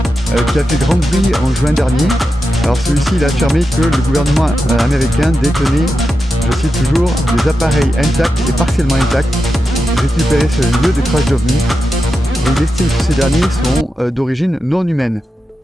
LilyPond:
<<
  \new Staff \with { instrumentName = "Acid bass" } { \clef bass \time 4/4 \key bes \minor \tempo 4 = 139 bes,16 r16 bes,8 aes16 bes,16 f16 des16 bes,16 bes,16 f16 ces16 bes,16 r16 bes,16 r16 | bes,16 des'16 bes,16 bes16 bes,16 r16 bes,8 aes16 bes,16 f16 des16 bes,16 des'16 bes,16 bes16 | bes,16 r16 bes,8 aes16 bes,16 f16 des16 bes,16 des'16 bes,16 bes16 bes,16 r16 bes,8 | aes16 bes,16 f16 des16 bes,16 des'16 bes,16 bes16 bes,16 r16 bes,8 aes16 bes,16 f16 des16 |
bes,16 des'16 bes,16 bes16 bes,16 r16 bes,8 aes16 bes,16 f16 des16 bes,16 des'16 bes,16 bes16 | bes,16 r16 bes,8 aes16 bes,16 f16 bes,16 bes,16 des'16 bes,16 bes16 bes,16 r16 bes,8 | aes16 bes,16 f16 bes,16 bes,16 des'16 bes,16 bes16 bes,16 r16 bes,8 aes16 bes,16 f16 bes,16 | bes,16 des'16 bes,16 bes16 bes,16 r16 bes,8 aes16 bes,16 f16 bes,16 bes,16 des'16 bes,16 bes16 | }
  \new Staff \with { instrumentName = "Ambient pad" } { \clef bass \time 4/4 \key bes \minor bes,1 | bes,1~ | bes,1~ | bes,1~ |
bes,1~ | bes,1~ | bes,1~ | bes,1 | }
  \new Staff \with { instrumentName = "Sub bass" } { \clef bass \time 4/4 \key bes \minor r8 bes,,16 bes,,16 r8 bes,,16 bes,,16 r8 bes,,16 bes,,16 r8 bes,,16 bes,,16 | r8 bes,,16 bes,,16 r8 bes,,16 bes,,16 r8 bes,,16 bes,,16 r8 bes,,16 bes,,16 | r8 bes,,16 bes,,16 r8 bes,,16 bes,,16 r8 bes,,16 bes,,16 r8 bes,,16 bes,,16 | r8 bes,,16 bes,,16 r8 bes,,16 bes,,16 r8 bes,,16 bes,,16 r8 bes,,16 bes,,16 |
r8 bes,,16 bes,,16 r8 bes,,16 bes,,16 r8 bes,,16 bes,,16 r8 bes,,16 bes,,16 | r8 bes,,16 bes,,16 r8 bes,,16 bes,,16 r8 bes,,16 bes,,16 r8 bes,,16 bes,,16 | r8 bes,,16 bes,,16 r8 bes,,16 bes,,16 r8 bes,,16 bes,,16 r8 bes,,16 bes,,16 | r8 bes,,16 bes,,16 r8 bes,,16 bes,,16 r8 bes,,16 bes,,16 r8 bes,,16 bes,,16 | }
  \new DrumStaff \with { instrumentName = "Drums" } \drummode { \time 4/4 <hh bd>16 <hh sn>16 <hh hho>16 <hc hh>16 <hc hh bd sn>16 hh16 <hh hho sn>16 <hh sn>16 <hh bd>16 <hh sn>16 <hho sn>16 hh16 <hc hh bd sn>16 <hh sn>16 <hh hho>16 hh16 | <hh bd>16 hh16 <hh hho>16 <hc hh sn>16 <hc hh bd sn>16 hh16 <hh hho>16 <hh sn>16 <hh bd>16 <hh sn>16 <hh hho>16 hh16 <hc hh bd sn>16 <hh sn>16 <hh hho sn>16 hh16 | <hh bd>16 <hh sn>16 <hh hho>16 <hc hh>16 <hc hh bd sn>16 hh16 <hh hho>16 <hh sn>16 <hh bd>16 hh16 <hh hho>16 hh16 <hc hh bd sn>16 <hh sn>16 <hh hho>16 hh16 | <hh bd>16 hh16 <hh hho>16 <hc hh sn>16 <hc hh bd sn>16 hh16 <hh hho>16 <hh sn>16 <hh bd>16 <hh sn>16 <hh hho>16 hh16 <hc hh bd sn>16 <hh sn>16 <hh hho sn>16 hh16 |
<hh bd>16 <hh sn>16 <hh hho>16 <hc hh>16 <hc hh bd sn>16 hh16 <hh hho>16 <hh sn>16 <hh bd>16 hh16 <hh hho sn>16 hh16 <hc hh bd>16 <hh sn>16 hho16 hh16 | <hh bd cymr>16 hh16 <hh hho cymr>16 <hc hh sn>16 <hc hh bd cymr sn>16 hh16 <hh hho cymr>16 <hh sn>16 <hh bd cymr>16 <hh sn>16 <hh hho cymr>16 hh16 <hc hh bd cymr sn>16 <hh sn>16 <hh hho cymr sn>16 hh16 | <hh bd cymr>16 <hh sn>16 <hh hho cymr>16 <hc hh>16 <hc hh bd cymr sn>16 hh16 <hh hho cymr>16 <hh sn>16 <hh bd cymr>16 hh16 <hh hho cymr>16 hh16 <hc hh bd cymr sn>16 <hh sn>16 <hh hho cymr>16 hh16 | <hh bd cymr>16 hh16 <hh hho cymr>16 <hc hh sn>16 <hc hh bd cymr sn>16 hh16 <hh hho cymr>16 <hh sn>16 <hh bd cymr>16 <hh sn>16 <hh hho cymr>16 <hh sn>16 <hc hh bd cymr>16 hh16 <hh hho cymr sn>16 hh16 | }
>>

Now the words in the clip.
euh, qui a fait grand bruit en juin dernier. Alors celui-ci, il a affirmé que le gouvernement euh, américain détenait, je cite toujours, des appareils intacts et partiellement intacts récupérés sur les lieux de crash d'OVNI, et il estime que ces derniers sont euh, d'origine non humaine.